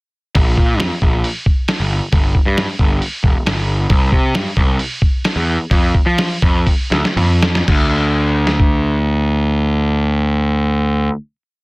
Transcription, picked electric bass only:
0, 0, Header, 1, 2, 480
1, 0, Start_track
1, 0, Tempo, 444444
1, 383, Time_signature, 4, 2, 24, 8
1, 5182, Tempo, 462250
1, 6622, Tempo, 497925
1, 8062, Tempo, 523104
1, 11690, End_track
2, 0, Start_track
2, 0, Title_t, "Picked electric bass"
2, 0, Program_c, 0, 34
2, 383, Note_on_c, 0, 34, 83
2, 594, Note_off_c, 0, 34, 0
2, 624, Note_on_c, 0, 46, 73
2, 860, Note_off_c, 0, 46, 0
2, 860, Note_on_c, 0, 41, 82
2, 967, Note_off_c, 0, 41, 0
2, 1102, Note_on_c, 0, 34, 74
2, 1314, Note_off_c, 0, 34, 0
2, 1942, Note_on_c, 0, 31, 80
2, 2154, Note_off_c, 0, 31, 0
2, 2296, Note_on_c, 0, 31, 81
2, 2510, Note_off_c, 0, 31, 0
2, 2660, Note_on_c, 0, 43, 79
2, 2872, Note_off_c, 0, 43, 0
2, 3018, Note_on_c, 0, 31, 75
2, 3231, Note_off_c, 0, 31, 0
2, 3496, Note_on_c, 0, 28, 90
2, 3604, Note_off_c, 0, 28, 0
2, 3742, Note_on_c, 0, 31, 79
2, 4162, Note_off_c, 0, 31, 0
2, 4213, Note_on_c, 0, 36, 80
2, 4427, Note_off_c, 0, 36, 0
2, 4450, Note_on_c, 0, 48, 80
2, 4706, Note_off_c, 0, 48, 0
2, 4706, Note_on_c, 0, 43, 87
2, 4809, Note_off_c, 0, 43, 0
2, 4933, Note_on_c, 0, 36, 69
2, 5150, Note_off_c, 0, 36, 0
2, 5763, Note_on_c, 0, 40, 87
2, 5979, Note_off_c, 0, 40, 0
2, 6126, Note_on_c, 0, 41, 91
2, 6344, Note_off_c, 0, 41, 0
2, 6492, Note_on_c, 0, 53, 78
2, 6707, Note_off_c, 0, 53, 0
2, 6852, Note_on_c, 0, 41, 74
2, 7060, Note_off_c, 0, 41, 0
2, 7323, Note_on_c, 0, 38, 87
2, 7431, Note_off_c, 0, 38, 0
2, 7564, Note_on_c, 0, 41, 75
2, 8000, Note_off_c, 0, 41, 0
2, 8066, Note_on_c, 0, 38, 85
2, 11184, Note_off_c, 0, 38, 0
2, 11690, End_track
0, 0, End_of_file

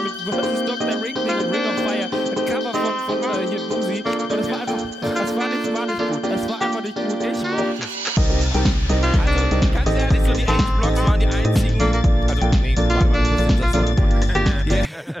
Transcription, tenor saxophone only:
0, 0, Header, 1, 2, 480
1, 0, Start_track
1, 0, Tempo, 483871
1, 425, Time_signature, 4, 2, 24, 8
1, 14733, End_track
2, 0, Start_track
2, 0, Title_t, "Tenor saxophone"
2, 0, Program_c, 0, 66
2, 1276, Note_on_c, 0, 65, 87
2, 1391, Note_off_c, 0, 65, 0
2, 1517, Note_on_c, 0, 62, 88
2, 1865, Note_off_c, 0, 62, 0
2, 2717, Note_on_c, 0, 60, 96
2, 3064, Note_off_c, 0, 60, 0
2, 3196, Note_on_c, 0, 60, 88
2, 3311, Note_off_c, 0, 60, 0
2, 4023, Note_on_c, 0, 58, 90
2, 4108, Note_off_c, 0, 58, 0
2, 4156, Note_on_c, 0, 58, 74
2, 4225, Note_off_c, 0, 58, 0
2, 5116, Note_on_c, 0, 65, 91
2, 5231, Note_off_c, 0, 65, 0
2, 5357, Note_on_c, 0, 62, 91
2, 5704, Note_off_c, 0, 62, 0
2, 5836, Note_on_c, 0, 65, 88
2, 5905, Note_off_c, 0, 65, 0
2, 5945, Note_on_c, 0, 65, 77
2, 6029, Note_off_c, 0, 65, 0
2, 6556, Note_on_c, 0, 67, 91
2, 6671, Note_off_c, 0, 67, 0
2, 7384, Note_on_c, 0, 67, 81
2, 7624, Note_off_c, 0, 67, 0
2, 8956, Note_on_c, 0, 65, 92
2, 9071, Note_off_c, 0, 65, 0
2, 9196, Note_on_c, 0, 62, 90
2, 9544, Note_off_c, 0, 62, 0
2, 10396, Note_on_c, 0, 60, 97
2, 10744, Note_off_c, 0, 60, 0
2, 10876, Note_on_c, 0, 60, 94
2, 10991, Note_off_c, 0, 60, 0
2, 11704, Note_on_c, 0, 58, 89
2, 11789, Note_off_c, 0, 58, 0
2, 11836, Note_on_c, 0, 58, 78
2, 11905, Note_off_c, 0, 58, 0
2, 12796, Note_on_c, 0, 65, 98
2, 12911, Note_off_c, 0, 65, 0
2, 13036, Note_on_c, 0, 62, 97
2, 13384, Note_off_c, 0, 62, 0
2, 13516, Note_on_c, 0, 65, 95
2, 13585, Note_off_c, 0, 65, 0
2, 13624, Note_on_c, 0, 65, 82
2, 13709, Note_off_c, 0, 65, 0
2, 14235, Note_on_c, 0, 67, 98
2, 14350, Note_off_c, 0, 67, 0
2, 14733, End_track
0, 0, End_of_file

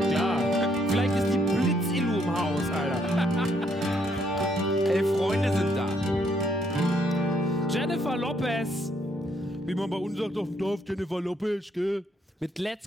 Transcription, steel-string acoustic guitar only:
0, 0, Header, 1, 2, 480
1, 0, Start_track
1, 0, Key_signature, -2, "minor"
1, 0, Tempo, 733496
1, 585, Time_signature, 4, 2, 24, 8
1, 8256, End_track
2, 0, Start_track
2, 0, Title_t, "Steel-string acoustic guitar"
2, 0, Program_c, 0, 25
2, 0, Note_on_c, 0, 43, 75
2, 0, Note_on_c, 0, 55, 65
2, 0, Note_on_c, 0, 58, 49
2, 0, Note_on_c, 0, 62, 49
2, 13, Note_on_c, 0, 67, 55
2, 102, Note_off_c, 0, 55, 0
2, 104, Note_on_c, 0, 55, 60
2, 245, Note_off_c, 0, 62, 0
2, 248, Note_on_c, 0, 62, 53
2, 340, Note_off_c, 0, 58, 0
2, 343, Note_on_c, 0, 58, 54
2, 481, Note_off_c, 0, 62, 0
2, 484, Note_on_c, 0, 62, 46
2, 574, Note_off_c, 0, 43, 0
2, 582, Note_on_c, 0, 43, 75
2, 585, Note_off_c, 0, 67, 0
2, 587, Note_on_c, 0, 67, 59
2, 719, Note_off_c, 0, 58, 0
2, 722, Note_on_c, 0, 58, 50
2, 814, Note_off_c, 0, 62, 0
2, 816, Note_on_c, 0, 62, 55
2, 961, Note_off_c, 0, 67, 0
2, 964, Note_on_c, 0, 67, 59
2, 1058, Note_off_c, 0, 55, 0
2, 1061, Note_on_c, 0, 53, 55
2, 1192, Note_off_c, 0, 62, 0
2, 1195, Note_on_c, 0, 62, 55
2, 1291, Note_off_c, 0, 58, 0
2, 1294, Note_on_c, 0, 58, 49
2, 1437, Note_off_c, 0, 62, 0
2, 1440, Note_on_c, 0, 62, 54
2, 1537, Note_off_c, 0, 43, 0
2, 1543, Note_on_c, 0, 43, 66
2, 1546, Note_off_c, 0, 67, 0
2, 1549, Note_on_c, 0, 67, 49
2, 1679, Note_off_c, 0, 58, 0
2, 1682, Note_on_c, 0, 58, 51
2, 1785, Note_off_c, 0, 62, 0
2, 1787, Note_on_c, 0, 62, 51
2, 1919, Note_off_c, 0, 67, 0
2, 1922, Note_on_c, 0, 67, 54
2, 2011, Note_off_c, 0, 53, 0
2, 2019, Note_on_c, 0, 53, 54
2, 2161, Note_off_c, 0, 62, 0
2, 2164, Note_on_c, 0, 62, 50
2, 2250, Note_off_c, 0, 43, 0
2, 2258, Note_on_c, 0, 43, 67
2, 2318, Note_off_c, 0, 53, 0
2, 2404, Note_off_c, 0, 62, 0
2, 2406, Note_on_c, 0, 62, 49
2, 2490, Note_off_c, 0, 43, 0
2, 2498, Note_on_c, 0, 43, 71
2, 2500, Note_off_c, 0, 67, 0
2, 2502, Note_on_c, 0, 67, 58
2, 2643, Note_off_c, 0, 58, 0
2, 2645, Note_on_c, 0, 58, 43
2, 2731, Note_off_c, 0, 62, 0
2, 2733, Note_on_c, 0, 62, 54
2, 2878, Note_off_c, 0, 67, 0
2, 2880, Note_on_c, 0, 67, 57
2, 2985, Note_on_c, 0, 55, 58
2, 3122, Note_off_c, 0, 62, 0
2, 3125, Note_on_c, 0, 62, 46
2, 3218, Note_off_c, 0, 58, 0
2, 3221, Note_on_c, 0, 58, 47
2, 3363, Note_off_c, 0, 62, 0
2, 3366, Note_on_c, 0, 62, 48
2, 3457, Note_off_c, 0, 43, 0
2, 3465, Note_on_c, 0, 43, 62
2, 3469, Note_off_c, 0, 67, 0
2, 3472, Note_on_c, 0, 67, 53
2, 3612, Note_off_c, 0, 58, 0
2, 3615, Note_on_c, 0, 58, 48
2, 3707, Note_off_c, 0, 62, 0
2, 3710, Note_on_c, 0, 62, 42
2, 3842, Note_off_c, 0, 67, 0
2, 3845, Note_on_c, 0, 67, 52
2, 3943, Note_off_c, 0, 55, 0
2, 3945, Note_on_c, 0, 55, 51
2, 4086, Note_off_c, 0, 62, 0
2, 4088, Note_on_c, 0, 62, 48
2, 4188, Note_off_c, 0, 58, 0
2, 4190, Note_on_c, 0, 58, 48
2, 4326, Note_off_c, 0, 62, 0
2, 4329, Note_on_c, 0, 62, 46
2, 4377, Note_off_c, 0, 43, 0
2, 4385, Note_on_c, 0, 43, 58
2, 4418, Note_on_c, 0, 50, 64
2, 4439, Note_off_c, 0, 55, 0
2, 4442, Note_on_c, 0, 53, 59
2, 4462, Note_off_c, 0, 58, 0
2, 4464, Note_on_c, 0, 58, 67
2, 4484, Note_off_c, 0, 62, 0
2, 4486, Note_on_c, 0, 62, 74
2, 4505, Note_off_c, 0, 67, 0
2, 4507, Note_on_c, 0, 67, 70
2, 6965, Note_off_c, 0, 43, 0
2, 6998, Note_off_c, 0, 50, 0
2, 7021, Note_off_c, 0, 53, 0
2, 7044, Note_off_c, 0, 58, 0
2, 7066, Note_off_c, 0, 62, 0
2, 7087, Note_off_c, 0, 67, 0
2, 8256, End_track
0, 0, End_of_file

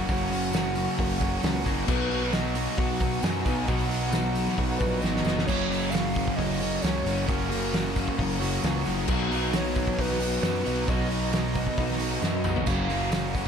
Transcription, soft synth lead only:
0, 0, Header, 1, 2, 480
1, 0, Start_track
1, 0, Key_signature, 6, "major"
1, 0, Tempo, 449775
1, 81, Time_signature, 4, 2, 24, 8
1, 14382, End_track
2, 0, Start_track
2, 0, Title_t, "Soft synth lead"
2, 0, Program_c, 0, 80
2, 83, Note_on_c, 0, 78, 92
2, 305, Note_off_c, 0, 78, 0
2, 326, Note_on_c, 0, 78, 99
2, 1001, Note_off_c, 0, 78, 0
2, 1052, Note_on_c, 0, 78, 87
2, 1724, Note_off_c, 0, 78, 0
2, 2018, Note_on_c, 0, 71, 93
2, 2486, Note_on_c, 0, 75, 99
2, 2502, Note_off_c, 0, 71, 0
2, 2966, Note_on_c, 0, 78, 115
2, 2982, Note_off_c, 0, 75, 0
2, 3449, Note_on_c, 0, 80, 111
2, 3465, Note_off_c, 0, 78, 0
2, 3925, Note_on_c, 0, 78, 112
2, 3941, Note_off_c, 0, 80, 0
2, 5101, Note_off_c, 0, 78, 0
2, 5108, Note_on_c, 0, 71, 79
2, 5340, Note_off_c, 0, 71, 0
2, 5352, Note_on_c, 0, 75, 95
2, 5831, Note_on_c, 0, 73, 105
2, 5847, Note_off_c, 0, 75, 0
2, 6297, Note_on_c, 0, 77, 111
2, 6313, Note_off_c, 0, 73, 0
2, 6786, Note_on_c, 0, 75, 108
2, 6802, Note_off_c, 0, 77, 0
2, 7276, Note_on_c, 0, 73, 94
2, 7292, Note_off_c, 0, 75, 0
2, 7749, Note_off_c, 0, 73, 0
2, 7755, Note_on_c, 0, 70, 93
2, 8680, Note_off_c, 0, 70, 0
2, 10189, Note_on_c, 0, 73, 93
2, 10676, Note_on_c, 0, 71, 109
2, 10692, Note_off_c, 0, 73, 0
2, 11617, Note_on_c, 0, 75, 112
2, 11633, Note_off_c, 0, 71, 0
2, 13026, Note_off_c, 0, 75, 0
2, 13032, Note_on_c, 0, 75, 94
2, 13519, Note_on_c, 0, 77, 113
2, 13535, Note_off_c, 0, 75, 0
2, 14239, Note_on_c, 0, 78, 104
2, 14255, Note_off_c, 0, 77, 0
2, 14382, Note_off_c, 0, 78, 0
2, 14382, End_track
0, 0, End_of_file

